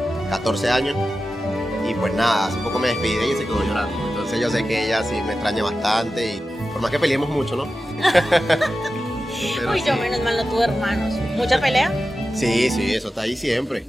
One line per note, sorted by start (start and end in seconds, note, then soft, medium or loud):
0.00 0.45 F#4 soft
0.07 0.20 E2 soft
0.07 0.12 E4 soft
0.07 0.20 E4 soft
0.07 0.21 E5 medium
0.20 0.28 F#2 soft
0.20 0.45 F#4 medium
0.20 0.45 F#4 soft
0.20 0.45 F#5 medium
0.45 0.87 G2 medium
0.45 0.70 D4 soft
0.45 1.45 G4 medium
0.45 0.70 G4 soft
0.45 0.69 B4 soft
0.45 0.71 D5 medium
0.45 0.69 D5 soft
0.70 0.95 D4 soft
0.70 0.95 G4 soft
0.70 0.94 B4 soft
0.70 0.95 D5 soft
0.70 0.95 F#5 medium
0.95 1.37 G2 medium
0.95 1.20 D4 soft
0.95 1.19 G4 soft
0.95 1.20 B4 soft
0.95 1.19 D5 soft
0.95 1.08 G5 medium
1.09 1.14 F#5 medium
1.20 1.44 D4 soft
1.20 1.45 G4 soft
1.20 1.45 B4 soft
1.20 1.44 D5 soft
1.20 1.45 E5 medium
1.45 1.87 F#2 medium
1.45 1.70 A3 soft
1.45 1.70 D4 soft
1.45 1.69 A4 soft
1.45 1.94 B4 medium
1.45 1.70 D5 medium
1.45 1.69 D5 soft
1.70 1.94 A3 soft
1.70 1.94 D4 soft
1.70 1.94 A4 soft
1.70 1.78 C#5 medium
1.70 1.95 D5 soft
1.95 2.39 F#2 medium
1.95 2.20 A3 soft
1.95 2.19 D4 soft
1.95 2.47 A4 medium
1.95 2.21 A4 soft
1.95 2.08 C#5 medium
1.95 2.20 D5 soft
2.09 2.22 D5 medium
2.20 2.46 A3 soft
2.20 2.46 D4 soft
2.20 2.47 A4 soft
2.20 2.47 D5 soft
2.20 2.47 F#5 medium
2.47 2.89 F#2 medium
2.47 2.71 F#3 soft
2.47 2.71 D4 soft
2.47 2.72 F#4 medium
2.47 2.71 F#4 soft
2.47 2.71 D5 soft
2.47 3.22 D6 medium
2.72 2.98 A3 soft
2.72 2.98 F#4 soft
2.72 2.97 A4 medium
2.72 2.98 A4 soft
2.72 2.98 F#5 soft
2.97 3.39 E2 medium
2.97 3.21 G#3 soft
2.97 3.21 E4 soft
2.97 3.22 B4 medium
2.97 3.21 B4 soft
3.22 3.48 B3 soft
3.22 3.46 G#4 medium
3.22 3.48 G#4 soft
3.22 3.48 E5 soft
3.22 3.48 C#6 medium
3.48 3.89 D2 medium
3.48 3.71 G#3 soft
3.48 3.71 E4 soft
3.48 3.97 G#4 medium
3.48 3.71 B4 soft
3.48 3.60 B5 medium
3.61 3.73 A5 medium
3.72 3.98 B3 soft
3.72 3.98 D4 soft
3.72 3.98 G#4 soft
3.72 3.98 D5 soft
3.72 3.85 G#5 medium
3.86 4.23 B5 medium
3.98 4.40 D2 medium
3.98 4.23 G#3 soft
3.98 4.23 E4 soft
3.98 4.06 F#4 medium
3.98 4.23 B4 soft
4.22 4.49 B3 soft
4.22 4.49 D4 soft
4.22 4.48 G#4 soft
4.22 4.48 G#4 medium
4.22 4.48 D5 soft
4.48 4.92 C#2 medium
4.48 4.72 A3 soft
4.48 4.73 E4 soft
4.48 5.00 A4 medium
4.48 4.72 C#5 soft
4.48 4.72 E5 soft
4.48 4.57 A5 medium
4.74 5.00 C#4 soft
4.74 5.00 A4 soft
4.74 5.00 C#5 soft
4.74 5.00 F#5 medium
4.99 5.44 D2 medium
4.99 5.25 D4 soft
4.99 5.24 F#4 soft
4.99 5.52 B4 medium
4.99 5.24 D5 soft
4.99 5.26 G#5 medium
5.26 5.53 B3 soft
5.26 5.53 D4 soft
5.26 5.52 B4 soft
5.26 5.52 F#5 soft
5.26 5.52 F#5 medium
5.52 5.97 E2 soft
5.52 5.78 G#3 soft
5.52 6.31 G#4 soft
5.52 5.78 G#4 soft
5.52 5.78 B4 soft
5.52 5.78 E5 soft
5.52 6.07 E5 soft
5.79 6.06 B3 soft
5.79 6.06 E4 soft
5.79 6.05 B4 soft
5.79 6.05 E5 soft
6.06 6.51 E2 soft
6.06 6.33 G#3 soft
6.06 6.33 G#4 soft
6.06 6.31 B4 soft
6.06 6.31 E5 soft
6.33 6.60 B3 soft
6.33 6.60 E4 soft
6.33 6.59 B4 soft
6.33 6.59 E5 soft
6.59 6.68 A1 soft
6.59 6.67 A2 soft
6.59 7.33 A4 medium
6.59 6.84 C#6 soft
6.85 6.94 A1 soft
6.85 6.93 A2 soft
6.85 7.10 C#6 soft
7.11 7.20 A1 soft
7.11 7.20 A2 soft
7.11 7.59 C#4 soft
7.11 7.36 C#6 soft
7.37 7.46 A1 soft
7.37 7.45 A2 soft
7.37 7.63 G#4 soft
7.37 7.63 C#6 soft
7.62 7.71 A1 soft
7.62 7.71 A2 soft
7.62 8.15 D4 soft
7.62 7.76 F#4 medium
7.62 7.88 D6 soft
7.76 7.89 E4 soft
7.88 7.96 A1 soft
7.88 7.97 A2 soft
7.88 8.14 F#4 soft
7.88 8.13 D6 soft
8.13 8.22 A1 soft
8.13 8.23 A2 soft
8.13 8.64 E4 soft
8.13 8.39 G#4 medium
8.13 8.39 D6 soft
8.38 8.48 A1 soft
8.38 8.48 A2 soft
8.38 8.64 B4 medium
8.38 8.65 D6 soft
8.65 8.73 A1 soft
8.65 8.73 A2 soft
8.65 8.91 C#4 soft
8.65 9.39 A4 medium
8.65 8.90 C#6 soft
8.90 8.98 A1 soft
8.90 8.98 A2 soft
8.90 9.15 B3 soft
8.90 9.15 C#6 soft
9.15 9.23 A1 soft
9.15 9.24 A2 soft
9.15 9.66 C#4 medium
9.15 9.39 C#6 soft
9.41 9.49 A1 soft
9.41 9.49 A2 soft
9.41 9.49 G#4 medium
9.41 9.66 C#6 soft
9.66 9.74 C#2 medium
9.66 9.74 C#3 medium
9.66 10.16 A3 medium
9.66 9.78 F#4 medium
9.66 9.90 A5 soft
9.80 9.85 E4 medium
9.90 9.98 C#2 soft
9.90 9.99 C#3 medium
9.90 10.16 F#4 medium
9.90 10.15 A5 soft
10.15 10.24 C#2 medium
10.15 10.24 C#3 medium
10.15 10.66 B3 medium
10.15 10.41 G#4 medium
10.15 10.40 A5 soft
10.41 10.49 C#2 soft
10.41 10.49 C#3 medium
10.41 10.49 A4 medium
10.41 10.66 A5 soft
10.65 10.75 C#2 medium
10.65 10.74 C#3 medium
10.65 11.15 A3 medium
10.65 10.90 C#5 medium
10.65 10.90 G5 medium
10.91 11.00 C#2 medium
10.91 10.99 C#3 medium
10.91 11.16 E5 medium
10.91 11.16 G5 soft
11.15 11.25 D2 medium
11.15 11.24 D3 medium
11.15 11.66 F#3 medium
11.15 11.40 D5 medium
11.15 11.40 F#5 soft
11.41 11.49 D2 medium
11.41 11.49 D3 medium
11.41 11.65 F#5 soft
11.41 11.66 F#5 medium
11.66 11.75 D2 medium
11.66 11.74 D3 medium
11.66 12.16 G3 medium
11.66 11.91 E5 medium
11.66 11.90 G5 soft
11.91 12.00 D2 medium
11.91 11.99 D3 soft
11.91 12.16 D5 medium
11.91 12.15 G5 soft
12.17 12.25 C#2 medium
12.17 12.25 C#3 medium
12.17 12.68 A3 medium
12.17 12.25 E5 medium
12.17 12.41 G5 soft
12.42 12.51 C#2 soft
12.42 12.50 C#3 medium
12.42 12.67 E4 medium
12.42 12.67 G5 soft
12.68 12.76 D2 medium
12.68 12.76 D3 medium
12.68 12.93 B3 medium
12.68 12.76 A4 medium
12.68 12.92 F#5 soft